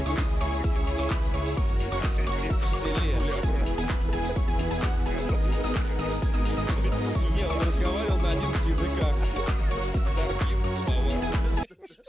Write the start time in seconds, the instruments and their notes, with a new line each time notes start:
Already playing: string section C#3 C#4 E4 G#4
0.06 analog synth bass C#2, supersaw synth E4 G#4 C#5, synth pluck C#6, closed hi-hat, tambourine
0.17 analog synth bass C#2, supersaw synth E4 G#4 D#5, synth pluck D#6, kick, clap, closed hi-hat, tambourine
0.29 closed hi-hat, tambourine
0.41 analog synth bass C#2, supersaw synth E4 G#4 C#5, synth pluck C#6, open hi-hat
0.52 closed hi-hat, tambourine
0.64 analog synth bass C#2, supersaw synth E4 G#4 E5, synth pluck E6, kick, closed hi-hat, tambourine
0.75 analog synth bass C#2, supersaw synth E4 G#4 C#5, synth pluck C#6, closed hi-hat, tambourine
0.87 open hi-hat
0.99 analog synth bass C#2, supersaw synth E4 G#4 C#5, synth pluck C#6, closed hi-hat, tambourine
1.10 analog synth bass C#2, supersaw synth E4 G#4 B4, synth pluck B5, kick, clap, closed hi-hat, tambourine
1.22 closed hi-hat, tambourine
1.34 analog synth bass C#2, supersaw synth E4 G#4 C#5, synth pluck C#6, open hi-hat
1.45 closed hi-hat, tambourine
1.57 analog synth bass F#1, string section A#3 C#4 F#4, supersaw synth F#4 A#4 C#5, synth pluck C#6, kick, closed hi-hat, tambourine
1.69 closed hi-hat, tambourine
1.80 open hi-hat
1.92 analog synth bass F#1, supersaw synth F#4 A#4 C#5, synth pluck C#6, closed hi-hat, tambourine
2.03 analog synth bass F#1, supersaw synth F#4 A#4 D#5, synth pluck D#6, kick, clap, closed hi-hat, tambourine
2.15 closed hi-hat, tambourine
2.27 analog synth bass F#1, supersaw synth F#4 A#4 C#5, synth pluck C#6, open hi-hat, high woodblock
2.38 closed hi-hat, tambourine
2.50 analog synth bass F#1, supersaw synth F#4 A#4 E5, synth pluck E6, kick, closed hi-hat, tambourine
2.62 analog synth bass F#1, supersaw synth F#4 A#4 C#5, synth pluck C#6, clap, closed hi-hat, tambourine
2.73 open hi-hat, high woodblock
2.85 analog synth bass F#1, supersaw synth F#4 A#4 C#5, synth pluck C#6, closed hi-hat, tambourine
2.96 analog synth bass F#2, supersaw synth F#4 A#4 C#5, synth pluck C#6, kick, clap, closed hi-hat, tambourine
3.08 closed hi-hat, tambourine
3.20 analog synth bass F#1, supersaw synth F#4 A#4 C#5, synth pluck C#6, open hi-hat
3.32 closed hi-hat, tambourine, high woodblock
3.43 analog synth bass E1, string section E3 B3 E4 G#4, supersaw synth B3 E4 G#4, synth pluck G#5, kick, closed hi-hat, tambourine
3.55 closed hi-hat, tambourine
3.66 open hi-hat
3.78 analog synth bass E1, supersaw synth B3 E4 G#4, synth pluck G#5, closed hi-hat, tambourine
3.89 analog synth bass E1, supersaw synth B3 E4 B4, synth pluck B5, kick, clap, closed hi-hat, tambourine
4.01 closed hi-hat, tambourine
4.13 analog synth bass E1, supersaw synth B3 E4 G#4, synth pluck G#5, open hi-hat
4.24 closed hi-hat, tambourine
4.36 analog synth bass E1, supersaw synth B3 E4 C#5, synth pluck C#6, kick, closed hi-hat, tambourine
4.48 analog synth bass E1, supersaw synth B3 E4 G#4, synth pluck G#5, closed hi-hat, tambourine
4.59 open hi-hat
4.71 analog synth bass E1, supersaw synth B3 E4 G#4, synth pluck G#5, closed hi-hat, tambourine
4.82 analog synth bass E2, supersaw synth B3 E4 F#4, synth pluck F#5, kick, clap, closed hi-hat
4.94 closed hi-hat, tambourine
5.06 analog synth bass E1, supersaw synth B3 E4 G#4, synth pluck G#5, open hi-hat
5.17 closed hi-hat, tambourine
5.29 analog synth bass G#1, string section G#3 D#4 A#4, supersaw synth B3 D#4 G#4 A#4 D#5, synth pluck D#6, kick, closed hi-hat, tambourine
5.41 closed hi-hat, tambourine
5.52 open hi-hat
5.64 analog synth bass G#1, supersaw synth B3 D#4 G#4 A#4 D#5, synth pluck D#6, closed hi-hat, tambourine
5.75 analog synth bass G#1, supersaw synth B3 D#4 G#4 A#4 F#5, synth pluck F#6, kick, clap, closed hi-hat, tambourine
5.87 closed hi-hat, tambourine
5.99 analog synth bass G#1, supersaw synth B3 D#4 G#4 A#4 D#5, synth pluck D#6, open hi-hat
6.11 closed hi-hat, tambourine
6.22 analog synth bass G#1, supersaw synth B3 D#4 G#4 A#4 G#5, synth pluck G#6, kick, closed hi-hat, tambourine
6.34 analog synth bass G#1, supersaw synth B3 D#4 G#4 A#4 D#5, synth pluck D#6, clap, closed hi-hat, tambourine
6.45 open hi-hat
6.57 analog synth bass G#1, supersaw synth B3 D#4 G#4 A#4 D#5, synth pluck D#6, closed hi-hat, tambourine
6.68 analog synth bass G#1, supersaw synth B3 D#4 G#4 A#4 C#5, synth pluck C#6, kick, clap, closed hi-hat, tambourine
6.80 closed hi-hat, tambourine
6.92 analog synth bass G#2, supersaw synth B3 D#4 G#4 A#4 D#5, synth pluck D#6, open hi-hat
7.04 closed hi-hat, tambourine
7.15 analog synth bass C#2, string section C#3 C#4 E4 G#4, supersaw synth E4 G#4 C#5, synth pluck C#6, kick, closed hi-hat, tambourine
7.27 closed hi-hat, tambourine
7.38 open hi-hat
7.50 analog synth bass C#2, supersaw synth E4 G#4 C#5, synth pluck C#6, closed hi-hat, tambourine
7.61 analog synth bass C#2, supersaw synth E4 G#4 D#5, synth pluck D#6, kick, clap, closed hi-hat, tambourine
7.73 closed hi-hat, tambourine
7.85 analog synth bass C#2, supersaw synth E4 G#4 C#5, synth pluck C#6, open hi-hat
7.97 closed hi-hat, tambourine
8.08 analog synth bass C#2, supersaw synth E4 G#4 E5, synth pluck E6, kick, closed hi-hat, tambourine
8.20 analog synth bass C#2, supersaw synth E4 G#4 C#5, synth pluck C#6, closed hi-hat, tambourine
8.31 open hi-hat
8.43 analog synth bass C#2, supersaw synth E4 G#4 C#5, synth pluck C#6, closed hi-hat, tambourine
8.54 analog synth bass C#2, supersaw synth E4 G#4 B4, synth pluck B5, kick, clap, closed hi-hat, tambourine
8.66 closed hi-hat, tambourine
8.78 analog synth bass C#2, supersaw synth E4 G#4 C#5, synth pluck C#6, open hi-hat
8.90 closed hi-hat, tambourine
9.01 analog synth bass F#1, string section A#3 F#4, supersaw synth F#4 A#4 C#5, synth pluck C#6, kick, closed hi-hat, tambourine
9.13 closed hi-hat, tambourine
9.24 open hi-hat
9.36 analog synth bass F#1, supersaw synth F#4 A#4 C#5, synth pluck C#6, closed hi-hat, tambourine
9.47 analog synth bass F#1, supersaw synth F#4 A#4 D#5, synth pluck D#6, kick, clap, closed hi-hat, tambourine
9.59 closed hi-hat, tambourine
9.71 analog synth bass F#1, supersaw synth F#4 A#4 C#5, synth pluck C#6, open hi-hat
9.83 closed hi-hat, tambourine
9.94 analog synth bass F#1, supersaw synth F#4 A#4 E5, synth pluck E6, kick, closed hi-hat, tambourine
10.06 analog synth bass F#1, supersaw synth F#4 A#4 C#5, synth pluck C#6, clap, closed hi-hat, tambourine
10.17 open hi-hat
10.29 analog synth bass F#1, supersaw synth F#4 A#4 C#5, synth pluck C#6, closed hi-hat, tambourine
10.40 analog synth bass F#2, supersaw synth F#4 A#4 C#5, synth pluck C#6, kick, clap, closed hi-hat, tambourine
10.52 closed hi-hat, tambourine
10.64 analog synth bass F#2, supersaw synth F#4 A#4 C#5, synth pluck C#6, open hi-hat
10.76 closed hi-hat, tambourine
10.87 analog synth bass E1, string section E3 B3 E4 G#4, supersaw synth B3 E4 G#4, synth pluck G#5, kick, closed hi-hat, ride, tambourine
10.99 closed hi-hat, tambourine
11.10 open hi-hat
11.22 analog synth bass E1, supersaw synth B3 E4 G#4, synth pluck G#5, closed hi-hat, tambourine
11.33 analog synth bass E1, supersaw synth B3 E4 B4, synth pluck B5, kick, clap, closed hi-hat, ride, tambourine
11.45 closed hi-hat, tambourine
11.57 analog synth bass E1, supersaw synth B3 E4 G#4, synth pluck G#5, open hi-hat